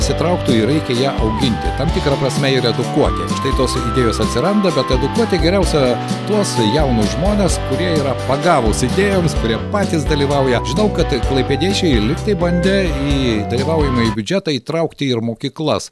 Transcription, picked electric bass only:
0.02 G1
1.19 D2
1.66 G1
1.89 D2
2.12 D3
3.06 G2
3.53 C2
4.93 G2
5.40 F#2
5.63 B1
5.86 B2
6.79 B1
7.26 B1
7.50 G1
8.67 D2
8.89 E2
9.12 D2
9.36 D2
9.59 F#2
10.29 B1
10.54 B1
11.23 G1
11.94 C2
12.41 C2
13.11 D2
13.34 F#2
14.05 B1

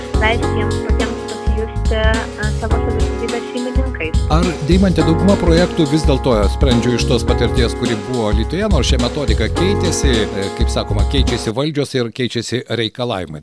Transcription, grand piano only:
Already playing: B3 C#4 F#4 G#4
0.13 B3 C#4 F#4 G#4
0.41 A#3 C#4 F4 G#4
2.70 B3 C#4 F#4 G#4
4.99 A3 C#4 F4 G#4
5.05 A#3
6.71 A#3 C#4 F4 G#4
7.27 B3 C#4 F#4 G#4
9.55 A#3 C#4 F4 G#4

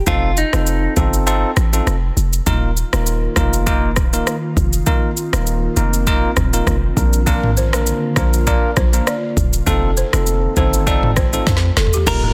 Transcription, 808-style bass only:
0.07 F1
0.53 F1
0.97 G1
1.57 A1
1.87 F1
2.17 F1
2.47 D#1
2.93 D#1
3.37 F1
3.97 D1
4.57 F1
5.33 D#1
5.77 F1
6.37 D#1
6.67 F1
6.97 A#1
8.17 A#1
8.77 A#1
9.37 D#1
9.67 F1
10.13 F1
10.57 G1
11.17 A1
11.47 F2
11.77 F1
12.07 D#1

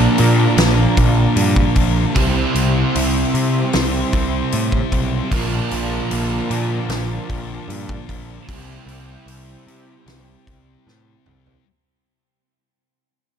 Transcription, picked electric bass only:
0.19 A#2
0.57 A#1
0.98 A#1
1.36 G2
1.76 A#1
2.17 C2
2.55 C2
2.96 C2
3.34 C3
3.75 C2
4.13 C2
4.53 A2
4.93 B1
5.31 A#1
5.72 A#1
6.12 A#1
6.51 A#2
6.89 A#1
7.30 A#1
7.68 G2
8.10 A#1
8.49 C2
8.86 C2
9.26 C2
9.67 C3
10.07 C2
10.47 C2
10.87 A2
11.28 C2

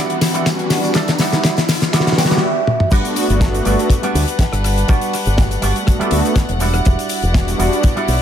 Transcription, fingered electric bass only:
2.92 G1
3.30 G1
3.66 G1
4.15 D2
4.53 G1
4.89 G1
5.26 G1
5.62 G1
6.00 muted fingered electric bass stroke
6.12 D2
6.49 E1
6.86 E1
7.23 E1
7.59 E1
8.08 B1

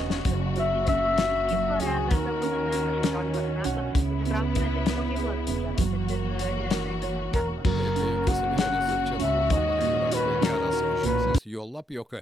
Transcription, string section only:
Already playing: C#3 B3 F#4
0.26 A#3
2.12 D#3 C#4
3.94 C#3 B3 E4
5.78 E3 A#3 F#4
7.64 C#3 A#3 F#4
9.51 D#3 C#4

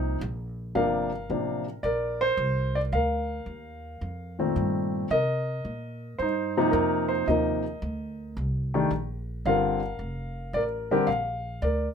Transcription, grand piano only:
Already playing: C3 F3 A#3 D#4 C5
0.75 C3 F3 A#3 D4 A#4 F5
1.30 C3 F3 A#3 D4
1.83 A#4 D5
2.21 C5
2.75 D5
2.93 A#4 F5
4.39 A#2 D#3 A3 C4
5.11 A#4 D#5
6.18 D#4 C5
6.57 C3 F3 A#3 D#4
6.71 A#4
7.09 C5
7.28 C3 F3 A#3 D#4 A#4 D#5
8.74 D#3 A3 D4 G4
9.46 D3 G3 C4 F4 A#4 F5
10.54 A#4 D5
10.91 D3 G3 C4 G4 A#4
11.07 F5
11.62 A#4 D5

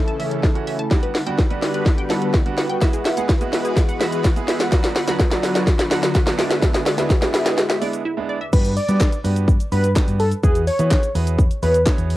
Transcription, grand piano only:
0.19 E3 A3 C#4 E4
0.55 E3 A3 C#4 F#4
0.91 G3 B3 D4 F#4
1.26 G3 B3 D4 F#4
1.50 G3 B3 D4 F#4
2.10 G3 B3 D4 A4
2.46 G3 B3 D4 F#4
2.81 G#3 B3 E4 F#4
3.17 G#3 B3 E4 G#4
3.41 G#3 B3 E4 F#4
4.00 G#3 B3 E4 F#4
4.36 G#3 B3 E4 G#4
4.72 F#3 B3 D4 F#4
5.07 F#3 B3 D4 F#4
5.31 F#3 B3 D4 F#4
5.91 F#3 B3 D4 F#4
6.26 F#3 B3 D4 F#4
6.38 G#3 B3 D4 E4
6.98 G#3 B3 D4 E4
7.22 G#3 B3 D4 E4
7.81 G#3 B3 D4 E4
8.17 G#3 B3 D4 E4
8.53 B3 D4 F#4 G4 B4
8.88 B3 D4 F#4 G4 B4
9.24 B3 D4 F#4 G4 B4
9.72 B3 D4 F#4 G4 B4
9.96 B3 D4 F#4 G4 B4
10.43 B3 E4 F#4 G#4 B4
10.79 B3 E4 F#4 G#4 B4
11.15 B3 E4 F#4 G#4 B4
11.62 B3 E4 F#4 G#4 C#5
11.86 B3 E4 F#4 G#4 C#5

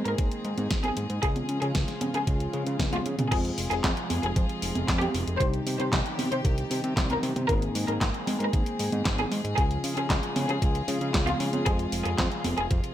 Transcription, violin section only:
0.05 A#4
0.84 G#4
1.23 G#4
1.62 G#4
2.14 G#4
2.92 F4
3.32 G#4
3.71 G#4
4.23 G#4
5.01 G4
5.40 C5
5.79 C5
6.32 C5
7.10 A#4
7.49 A#4
7.88 A#4
8.40 A#4
9.19 G#4
9.58 G#4
9.97 G#4
10.49 G#4
11.27 F4
11.66 G#4
12.05 G#4
12.57 G#4

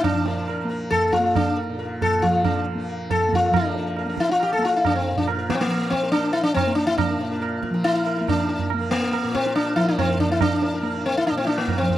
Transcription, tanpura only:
Already playing: A#2 F3 A#3
0.11 F3
0.64 A#3
1.19 A#3
1.70 A#2
2.21 F3
2.75 A#3
3.28 A#3
3.50 F3
4.05 A#3
4.58 A#3
5.12 A#2
5.65 F3
6.16 A#3
6.67 A#3
7.17 A#2
7.70 F3
8.20 A#3
8.74 A#3
9.24 A#2
9.75 F3
10.28 A#3
10.83 A#3
11.31 A#2
11.81 F3

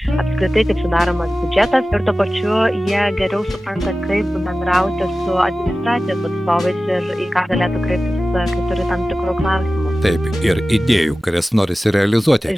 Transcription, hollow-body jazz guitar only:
0.08 C#4
0.13 D#4
3.76 F3
3.82 C4
3.87 D#4
5.66 F3 C4 D#4
7.52 A#3 C#4 G#4
7.57 C5
9.39 D#3 C#4 G4
9.44 C5

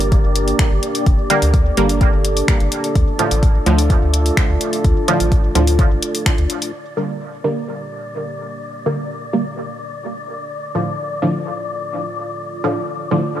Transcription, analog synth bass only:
Already playing: G1
0.24 G1
0.71 G1
1.06 G1
1.42 D2
1.77 G1
2.13 G1
2.60 G1
2.95 D2
3.31 A1
3.66 D2
4.02 D2
4.49 D2
4.84 D2
5.20 A1
5.55 D2
5.91 A1
6.38 D2

